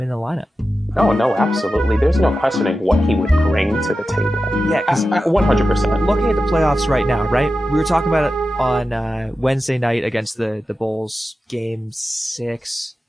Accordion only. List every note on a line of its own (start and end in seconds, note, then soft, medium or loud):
1.00 1.19 D#5 medium
1.21 1.39 C#5 medium
1.38 1.58 B4 medium
1.57 1.76 D#5 medium
1.78 1.97 B4 medium
1.96 2.07 C#5 medium
2.08 2.15 C#5 medium
2.15 2.69 B4 medium
3.25 3.30 E5 medium
3.31 3.51 D#5 medium
3.51 3.70 C#5 medium
3.72 3.91 B4 medium
3.92 4.11 A#4 medium
4.11 4.90 B4 medium
5.40 8.78 G#4 medium